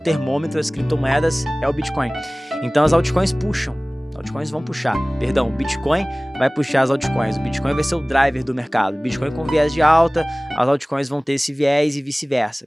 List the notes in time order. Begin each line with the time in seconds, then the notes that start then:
Already playing: G3 D4 G4
0.07 G2 D5
0.43 A2
0.77 B1 B2 A3 D4 F#4
1.11 A3 B5
1.46 A5, muted steel-string acoustic guitar stroke
1.82 G5
2.09 E5
2.15 F#5, muted steel-string acoustic guitar stroke
2.51 D4 E5
2.85 B1 B2 A3 D4 F#4
3.19 A3
3.54 muted steel-string acoustic guitar stroke
4.23 A2
4.58 B2
4.92 C2 C3 G3 D4 E4 C6
5.28 G3
5.63 A5, muted steel-string acoustic guitar stroke
5.99 G5
6.34 F#5, muted steel-string acoustic guitar stroke
6.69 D4
7.02 C2 C3 G3 D4 E4 G5
7.38 G3
7.71 D6, muted steel-string acoustic guitar stroke
8.41 muted steel-string acoustic guitar stroke
8.77 D4
9.09 B1 B2 B3 D#4
9.45 B3 B5
9.81 A5, muted steel-string acoustic guitar stroke
10.17 G5
10.50 F#5, muted steel-string acoustic guitar stroke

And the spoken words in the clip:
termômetro das criptomoedas, é o Bitcoin. Então, as altcoins puxam, altcoins vão puxar, perdão, o Bitcoin vai puxar as altcoins, o Bitcoin vai ser o driver do mercado. Bitcoin com viés de alta, as altcoins vão ter esse viés e vice-versa.